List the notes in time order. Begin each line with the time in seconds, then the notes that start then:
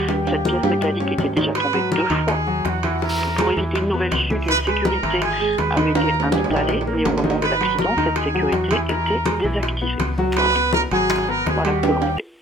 Already playing: D#2
0.09 G3 G4 G5, high bongo, high conga, high timbale
0.27 high bongo, high conga, high timbale
0.45 A#3 A#4, high bongo, high conga
0.63 G2 G3 G4, high conga, high timbale
0.82 high bongo, high conga, low timbale
1.00 C#4 C#5, high conga, low timbale
1.18 G#2, high bongo, low bongo, high conga, low timbale
1.37 D#3 D#4, high bongo, high conga, low timbale
1.55 B4 B5, high bongo, high conga, high timbale
1.73 F#3 F#4, high bongo, high conga, high timbale
1.91 A#4 A#5, high bongo, high conga
2.10 D#2 D#3 D#4, high conga, high timbale
2.28 G#4 G#5, high bongo, high conga, high timbale
2.47 F#3 F#4, high bongo, high conga
2.65 E2 F#4 F#5, high bongo, low bongo, high conga, high timbale
2.83 E3 E4, high bongo, high conga, high timbale
3.02 E3 E4 A#4 A#5, high bongo, high conga
3.20 high bongo, high conga
3.38 G#3 G#4, high bongo, high conga, high timbale
3.56 E2 E3 E4, high conga
3.75 high bongo, high conga, high timbale
3.93 B3 B4, high conga
4.11 C#2, high bongo, low bongo, high conga, high timbale
4.30 E3 E4, high bongo, high conga
4.48 B4 B5, high bongo, high conga, high timbale
4.66 G#3 G#4 B4 B5, high bongo, high conga, high timbale
4.85 A#4 A#5, high bongo, high conga
5.03 G#1 E3 E4, high conga, high timbale
5.22 G#4 G#5, high bongo, high conga, high timbale
5.40 G#3 G#4, high bongo, high conga
5.58 D#2 B4 B5, high bongo, low bongo, high conga, high timbale
5.77 D#3 D#4, high bongo, high conga, high timbale
5.95 D#3 D#4 A#4 A#5, high bongo, high timbale
6.14 high bongo, high conga
6.20 low timbale
6.32 G3 G4 G#4 G#5, high bongo, high conga, high timbale
6.44 low timbale
6.50 A#1 D#3 D#4 G4 G5, high conga
6.57 low timbale
6.69 high bongo, high conga, low timbale
6.81 low timbale
6.87 A#3 A#4, high conga
7.05 G#1, high bongo, low bongo, high conga, low timbale
7.18 low timbale
7.24 D#3 D#4, high bongo, high conga
7.30 low timbale
7.41 B4 B5, high bongo, high conga, high timbale
7.60 F#3 F#4, high bongo, high conga, high timbale
7.78 A#4 A#5, high bongo, high conga
7.97 D#2 D#3 D#4, high conga, high timbale
8.16 G#4 G#5, high bongo, high conga, high timbale
8.34 F#3 F#4, high bongo, high conga
8.52 E2 F#4 F#5, high bongo, low bongo, high conga, high timbale
8.71 E3 E4 G#4 G#5, high bongo, high conga, high timbale
8.89 E3 E4 A#4 A#5, high bongo, high conga
9.08 high bongo, high conga
9.26 G#3 G#4, high bongo, high conga, high timbale
9.44 B1 E3 E4, high conga
9.63 high bongo, high conga, high timbale
9.81 B3 B4, high conga
9.99 C#2, high bongo, low bongo, high conga, high timbale
10.18 F#3 F#4, high bongo, high conga
10.36 B4 B5, high bongo, high conga, high timbale
10.55 B3 B4, high bongo, high conga, high timbale
10.73 A#4 A#5, high bongo, high conga
10.91 G#1 F#3 F#4 G#4 G#5, high conga, high timbale
11.09 high bongo, high conga, high timbale
11.28 B3 A#4 B4 A#5, high bongo, high conga
11.46 D#2 G#4 G#5, high bongo, low bongo, high conga, high timbale, low timbale
11.65 G3 F#4 G4 F#5, high bongo, high timbale
11.83 G3 G4 G5, high bongo, high conga, high timbale
12.01 high bongo, high conga, high timbale